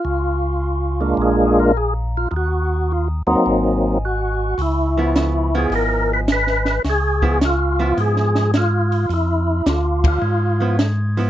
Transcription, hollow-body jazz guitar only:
X:1
M:4/4
L:1/8
Q:"Swing" 1/4=106
K:Dbmix
V:1 name="Hollow-body jazz guitar"
z8 | z8 | z [F,C=E]2 [F,CE]3 z2 | z [F,C=E] z [F,CE]3 z2 |
z4 z [F,C=E] z [F,CE] |]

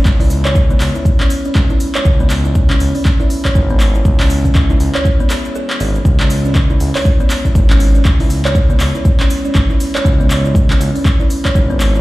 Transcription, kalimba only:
X:1
M:4/4
L:1/16
Q:"Swing 16ths" 1/4=120
K:C#m
V:1 name="Kalimba"
z E z c z B, z E z C z C z E z c | z B, z E z C z C z E z c z B, z E | z C z C z E z c z B, G z G z G z | z C z C z E z c z B, z E z C z C |
z E z c z B, z E z C z C z E z c | z B, z E z C z C z E z c z B, z E |]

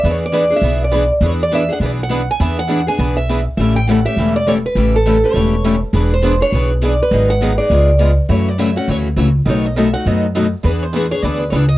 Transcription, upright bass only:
X:1
M:4/4
L:1/8
Q:"Swing" 1/4=204
K:Emix
V:1 name="Upright bass" clef=bass
E,,4 B,,,4 | E,,4 B,,,4 | E,,4 B,,,4 | A,,,4 E,,,4 |
A,,,4 E,,,4 | E,,,4 B,,,4 | G,,,4 C,,4 | F,,4 D,,2 C,,2 |
B,,,4 F,,4 | E,,4 D,,2 C,,2 |]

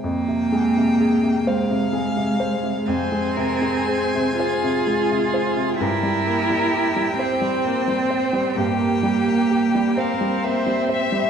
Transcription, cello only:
X:1
M:12/8
L:1/8
Q:3/8=43
K:Cphr
V:1 name="Cello"
B,3 A,3 C3 F3 | =E3 C3 B,3 C3 |]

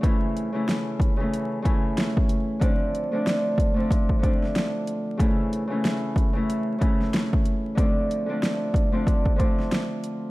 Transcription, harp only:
X:1
M:4/4
L:1/16
Q:"Swing 16ths" 1/4=93
K:Dm
V:1 name="Harp"
[^C,E,A,^CE]3 [C,E,A,CE]4 [C,E,A,CE]3 [C,E,A,CE]4- [C,E,A,CE] z | [D,F,A,CD]3 [D,F,A,CD]4 [D,F,A,CD]3 [D,F,A,CD]4- [D,F,A,CD] z | [^C,E,A,^CE]3 [C,E,A,CE]4 [C,E,A,CE]3 [C,E,A,CE]4- [C,E,A,CE] z | [D,F,A,CD]3 [D,F,A,CD]4 [D,F,A,CD]3 [D,F,A,CD]4- [D,F,A,CD] z |]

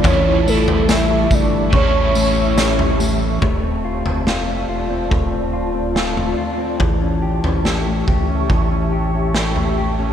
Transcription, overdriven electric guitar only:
X:1
M:4/4
L:1/8
Q:1/4=71
K:Dm
V:1 name="Overdriven electric guitar" clef=bass
[A,,E,G,^CE] [G,E]3 [E,G,CE]4 | z8 | z8 |]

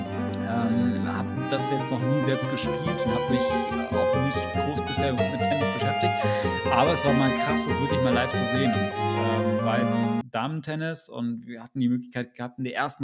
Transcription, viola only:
X:1
M:6/8
L:1/16
Q:3/8=95
K:Cm
V:1 name="Viola"
G, =B, G, B, G, B, G, B, G, B, G, B, | E2 E2 E2 E2 E2 E2 | F2 F2 F2 G2 G2 G2 | A2 A2 A2 A2 A2 A2 |
B2 B2 B2 A2 A2 A2 | [K:Eb] A2 A2 A2 G2 G2 G2 | A2 A2 A2 G2 G2 G2 | F6 A,6 |]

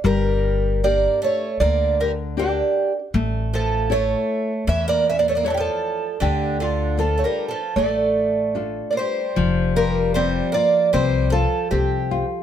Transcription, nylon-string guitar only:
X:1
M:4/4
L:1/8
Q:1/4=78
K:Dm
V:1 name="Nylon-string guitar"
G,2 [DG]2 D,2 [DGB]2 | A,2 [EA^c]2 E,2 [EAc]2 | D,2 [DFA]2 A,2 [DFA]2 | [K:F] F, F C F C F C F |]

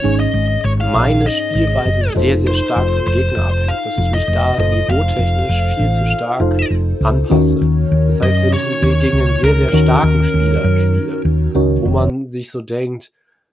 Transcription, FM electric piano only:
X:1
M:4/4
L:1/8
Q:1/4=99
K:Ebdor
V:1 name="FM electric piano"
[DEAd]6- [DEAd] [EF=Ac]- | [EF=Ac]6- [EFAc] [EFAc]- | [EF=Ac]4- [EFAc] [EFAc]3 | [DEGBd]8 |
[DEGBd]6 [DEGBd]2 |]
V:2 name="FM electric piano" clef=bass
A,,3 z4 z | z8 | z8 | E,3 z4 z |
E,3 z4 z |]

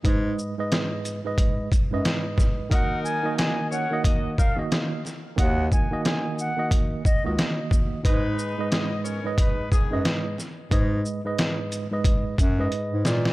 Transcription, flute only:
X:1
M:4/4
L:1/16
Q:"Swing 16ths" 1/4=90
K:Abdor
V:1 name="Flute"
z16 | g2 a2 a2 g2 z2 f z4 z | g2 a2 a2 g2 z2 e z4 z | z16 |
z16 |]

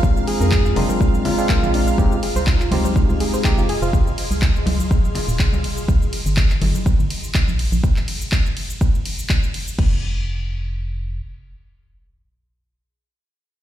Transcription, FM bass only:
X:1
M:4/4
L:1/16
Q:"Swing 16ths" 1/4=123
K:Fdor
V:1 name="FM bass" clef=bass
B,,, z2 F,,3 F,,, z6 B,,,3 | F,,, z2 C,,3 C,, z2 C,, z3 F,,,2 F,,, | F,,, z2 C,,3 C,, z4 E,,,2 C,,3 | C,, z2 G,,,3 G,,, z2 G,,, z3 B,,,2 B,,, |
z16 | F,,,12 z4 | z16 |]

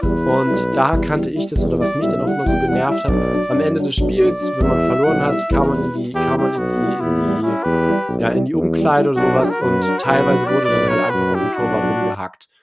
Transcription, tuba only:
X:1
M:7/8
L:1/8
Q:1/4=138
K:none
V:1 name="Tuba" clef=bass
E,,2 B,,,2 E,,3 | E,,2 B,,,2 E,,3 | B,,,2 ^F,,2 B,,,3 | E,,2 B,,,2 E,,3 |
E,,2 B,,,2 E,,3 | E,,2 B,,,2 E,,3 | B,,,2 ^F,,2 B,,,3 | B,,,2 ^F,,2 B,,,3 |]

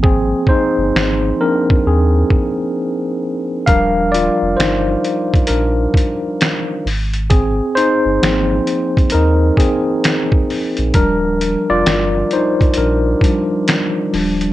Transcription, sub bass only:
X:1
M:4/4
L:1/16
Q:"Swing 16ths" 1/4=66
K:Eb
V:1 name="Sub bass" clef=bass
A,,,2 z G,,, A,,,2 z2 E,,2 z6 | E,,,3 F,,, G,,,2 z2 B,,,2 z4 A,,,2- | A,,,2 z G,,, A,,,2 z2 E,,2 z4 z B,,, | E,,,3 F,,, G,,,2 z2 B,,,2 z4 E,,,2 |]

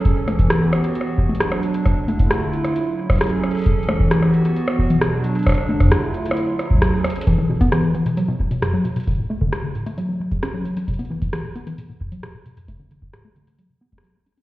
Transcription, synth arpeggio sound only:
X:1
M:4/4
L:1/16
Q:1/4=133
K:Bm
V:1 name="Synth arpeggio sound" clef=bass
z16 | z16 | z16 | z16 |
E, E, B,, B, E, E, E, B,, F, B,, B,, B,, F,, F, B,, B,, | D, A,, A, D, D, D, A,, A, F, F, F, C, C F, F, F, | B,, B, E, E, E, B,, B, E, B,, B,, F,, F, B,, B,, B,, F,, | A, D, D, D, A,, A, D, D, F, C, B, ^G, F, A, C C |]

